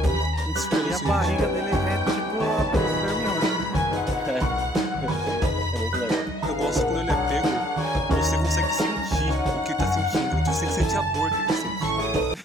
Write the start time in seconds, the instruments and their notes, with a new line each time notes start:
0.03 fingered electric bass D#2, clean electric guitar C#4 G4 B4, violin section B5, kick, closed hi-hat, muted conga, low conga
0.23 muted clean electric guitar stroke
0.34 violin section A#5, closed hi-hat
0.38 violin section B5, muted clean electric guitar stroke
0.55 clean electric guitar C#4 G4 B4, closed hi-hat, high conga
0.71 clean electric guitar C#4 G4 B4, snare, closed hi-hat, muted conga
0.89 muted clean electric guitar stroke, muted fingered electric bass stroke, closed hi-hat, muted conga, high conga
1.05 fingered electric bass E2, clean electric guitar C#4 G4 B4, violin section A5, closed hi-hat, low conga
1.22 grand piano B3 C#4 D#4 G4 C#5, violin section G5, muted clean electric guitar stroke, closed hi-hat
1.38 clean electric guitar C#4 G4 B4, kick, closed hi-hat
1.57 muted clean electric guitar stroke, closed hi-hat
1.71 fingered electric bass F#2, grand piano B3 C#4 D#4 G4 C#5, clean electric guitar C#4 G4 B4, kick, closed hi-hat, high conga
1.90 muted clean electric guitar stroke, closed hi-hat
2.06 clean electric guitar C#4 G4 B4, snare, closed hi-hat, muted conga, high conga
2.24 muted conga
2.39 grand piano B3 D#4 F#4 G4 C#5, violin section A5, muted clean electric guitar stroke, open hi-hat, low conga
2.58 muted clean electric guitar stroke, kick, snare, closed hi-hat
2.72 fingered electric bass G#1, grand piano A#2 D#4 F#4 G#4 B4, clean electric guitar B3 F#4 A#4, kick, closed hi-hat, muted conga, low conga
2.76 violin section B5
2.91 muted clean electric guitar stroke, muted conga
3.07 violin section B5, muted clean electric guitar stroke, closed hi-hat
3.24 clean electric guitar B3 F#4 B4, closed hi-hat, high conga
3.39 clean electric guitar B3 F#4 A#4, snare, closed hi-hat, muted conga
3.58 muted clean electric guitar stroke, muted fingered electric bass stroke, closed hi-hat, high conga
3.72 fingered electric bass F#1, clean electric guitar B3 F#4 A#4, violin section G#5, kick, closed hi-hat, low conga
3.91 grand piano A#2 D#4 F#4 G#4 B4, violin section F#5, muted clean electric guitar stroke, closed hi-hat
4.07 muted clean electric guitar stroke, kick, closed hi-hat
4.25 closed hi-hat, muted conga
4.40 fingered electric bass B1, clean electric guitar B3 F#4 A#4, kick, closed hi-hat, high conga
4.58 muted clean electric guitar stroke, closed hi-hat
4.74 muted clean electric guitar stroke, snare, closed hi-hat, muted conga, high conga
4.92 fingered electric bass G#1, muted clean electric guitar stroke
5.08 fingered electric bass F#1, clean electric guitar B3 F#4 A#4, violin section G#5, open hi-hat, low conga
5.26 clean electric guitar B3 F#4 A#4, snare, closed hi-hat
5.42 fingered electric bass F1, clean electric guitar D#4 G#4 B4, violin section B5, kick, closed hi-hat, muted conga, low conga
5.60 muted clean electric guitar stroke, closed hi-hat, muted conga
5.76 violin section B5, muted clean electric guitar stroke, closed hi-hat
5.93 clean electric guitar D#4 G#4 B4, closed hi-hat, high conga
6.09 clean electric guitar D#4 G#4 B4, violin section D#5, snare, closed hi-hat
6.27 muted clean electric guitar stroke, muted fingered electric bass stroke, high conga
6.39 clean electric guitar D#4, violin section E5, low conga
6.43 fingered electric bass G#1, clean electric guitar G#4 B4, violin section F5, closed hi-hat
6.60 grand piano B3 D#4 F4 G#4 B4, muted clean electric guitar stroke, closed hi-hat
6.75 fingered electric bass A#1, clean electric guitar D4 G#4 A#4, violin section F#5, kick, closed hi-hat, muted conga
6.93 muted clean electric guitar stroke, closed hi-hat
7.08 fingered electric bass B1, grand piano A#3 D4 F#4 G#4 C#5, clean electric guitar D4 G#4 A#4, kick, closed hi-hat, high conga
7.27 muted clean electric guitar stroke, closed hi-hat
7.43 clean electric guitar D4 G#4 A#4, snare, closed hi-hat, muted conga, high conga
7.61 closed hi-hat, muted conga
7.76 grand piano A#3 D4 F#4 G#4 C#5, violin section G#5, muted clean electric guitar stroke, open hi-hat, low conga
7.95 muted clean electric guitar stroke, kick, closed hi-hat
8.09 fingered electric bass D#2, clean electric guitar C#4 F#4 A#4, grand piano C#4 D#4 F#4 A#4 C#5, violin section A#5, kick, closed hi-hat, muted conga, low conga
8.28 muted clean electric guitar stroke
8.43 violin section A#5, muted clean electric guitar stroke, closed hi-hat
8.62 clean electric guitar C#4 F#4 C#5, closed hi-hat, high conga
8.77 clean electric guitar C#4 F#4 A#4, snare, closed hi-hat, muted conga
8.96 muted clean electric guitar stroke, muted fingered electric bass stroke, closed hi-hat, muted conga, high conga
9.11 fingered electric bass C#2, clean electric guitar C#4 F#4 A#4, violin section G#5, kick, closed hi-hat, low conga
9.29 grand piano C#4 D#4 F#4 A#4 C#5, violin section F#5, muted clean electric guitar stroke, closed hi-hat
9.45 muted clean electric guitar stroke, kick, closed hi-hat, muted conga
9.64 muted conga
9.78 fingered electric bass F#2, clean electric guitar C#4 F#4 A#4, kick, closed hi-hat, high conga
9.97 muted clean electric guitar stroke, closed hi-hat
10.13 muted clean electric guitar stroke, snare, closed hi-hat, high conga
10.30 fingered electric bass D#2, muted clean electric guitar stroke, muted conga
10.46 clean electric guitar C#4 F#4 A#4, violin section G#5, open hi-hat, low conga
10.65 clean electric guitar C#4 F#4 A#4, snare, closed hi-hat
10.79 fingered electric bass F#1, clean electric guitar C#4 E4 A4, kick, closed hi-hat, muted conga, low conga
10.83 violin section A5
10.97 muted clean electric guitar stroke, closed hi-hat, muted conga
11.14 violin section A5, muted clean electric guitar stroke, closed hi-hat
11.31 clean electric guitar C#4 E4 A4, closed hi-hat, high conga
11.46 clean electric guitar C#4 E4 A4, violin section B5, snare, closed hi-hat, muted conga
11.65 muted clean electric guitar stroke, muted fingered electric bass stroke, closed hi-hat, muted conga, high conga
11.80 fingered electric bass A1, clean electric guitar C#4 E4 A4, violin section C#6, closed hi-hat, low conga
11.97 grand piano A3 E4 F#4 G#4 C#5, muted clean electric guitar stroke, closed hi-hat
12.01 violin section D#6
12.14 fingered electric bass B1, clean electric guitar D#4 A4 B4, kick, closed hi-hat, muted conga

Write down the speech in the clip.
e a barriga dele é tipo a bolsa da Hermione, né? É. achei muito legal. Eu gosto quando ele é pego e você consegue sentir o que ele tá sentindo. Você consegue sentir a dor que ele sente.